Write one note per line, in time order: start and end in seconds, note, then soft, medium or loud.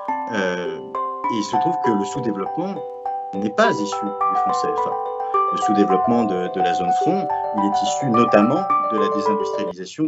0.08 1.20 C4 medium
0.08 0.91 A5 medium
0.37 0.83 C5 soft
0.65 1.12 G4 soft
0.95 1.24 C5 soft
0.95 1.23 C6 medium
1.24 1.82 D4 medium
1.24 1.53 B5 medium
1.53 1.81 C5 soft
1.53 1.81 F#5 soft
1.53 1.83 A5 medium
1.84 3.60 G4 medium
1.84 3.31 B5 medium
2.15 2.64 B4 soft
2.46 2.94 G5 soft
2.76 3.23 B4 soft
3.06 3.62 G5 medium
3.35 3.64 B4 soft
3.64 5.30 G4 medium
3.64 3.92 B5 medium
3.78 4.01 B4 soft
3.92 4.15 G5 soft
3.92 4.20 E6 medium
4.06 4.29 B4 soft
4.21 4.44 G5 soft
4.21 4.48 D6 medium
4.35 4.49 F#5 soft
4.49 4.72 B4 soft
4.49 4.77 C6 medium
4.63 4.78 A4 soft
4.78 5.00 B4 soft
4.78 5.32 B5 medium
4.92 5.15 G5 soft
5.06 5.29 B4 soft
5.20 5.34 G5 soft
5.34 6.97 G4 medium
5.34 5.88 D6 medium
5.48 5.71 C5 soft
5.62 5.85 F#5 soft
5.76 5.99 C5 soft
5.90 6.12 F#5 soft
5.90 6.44 C6 medium
6.04 6.18 E5 soft
6.18 6.40 C5 soft
6.32 6.46 B4 soft
6.46 6.68 C5 soft
6.60 6.82 F#5 soft
6.74 6.96 C5 soft
6.87 7.02 F#5 soft
7.01 8.66 G4 medium
7.15 7.38 D5 soft
7.30 7.52 G5 soft
7.30 7.57 A5 medium
7.44 7.66 D5 soft
7.58 7.80 G5 soft
7.58 8.12 B5 medium
7.72 7.86 F#5 soft
7.86 8.09 D5 medium
8.00 8.14 C5 soft
8.14 8.36 D5 medium
8.14 8.41 D6 medium
8.28 8.50 G5 soft
8.42 8.65 D5 soft
8.42 8.69 E6 medium
8.56 8.70 G5 soft
8.70 9.71 D4 medium
8.70 8.97 D6 medium
8.84 9.06 D5 soft
8.98 9.20 A4 medium
8.98 9.25 C6 medium
9.12 9.34 D5 medium
9.26 9.48 A4 soft
9.26 9.71 B5 loud
9.40 9.54 G4 soft
9.53 9.71 D5 medium
9.67 9.71 C5 soft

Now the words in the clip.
et il se trouve que le sous-développement n'est pas issu du franc CFA le sous-développement de, la zone franc, il est issu notamment de la désindustrialisation